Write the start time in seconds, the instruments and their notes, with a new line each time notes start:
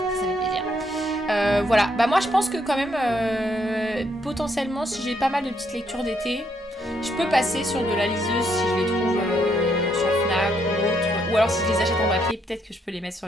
Already playing: cello section F#4, viola section G#4, violin section D#5 G#5
0.65 cello section D#4, viola section G#4, violin section D#5 G#5
1.45 double bass section B1, cello section B3
2.24 viola section G#4, violin section C#5 F5
2.66 cello section C#4
3.07 double bass section A#1, cello section A#3, viola section F#4, violin section C#5 F#5
3.99 double bass section C#2, cello section A#3
4.93 cello section G#3, viola section G#4, violin section D#5 F5
5.42 violin section C#5
5.89 viola section G#4, violin section D#5 F5
6.37 violin section C#5
6.78 double bass section F#2, viola section A#3 F#4, cello section D#4, violin section A#4
7.19 viola section G#3
7.59 cello section C#4, viola section A#4, violin section A#4
7.79 cello section F4
8.00 cello section D#4
8.21 cello section F4
8.40 viola section F#3 A#4, cello section F#4
8.80 viola section A#3
9.18 double bass section F2, viola section G#3 G#4, cello section G#4, violin section C#5
9.56 viola section B4, violin section B4
9.93 violin section B4 C#5, viola section C#5
10.32 viola section A#4, violin section D#5
10.69 viola section B4, violin section C#5
11.07 violin section G#4
11.43 double bass section E2, viola section F#3 C#5, violin section A#4 C#5, cello section A#4
11.81 viola section G#3, violin section F#5
12.19 viola section G#3 C#5, cello section G#4, violin section E5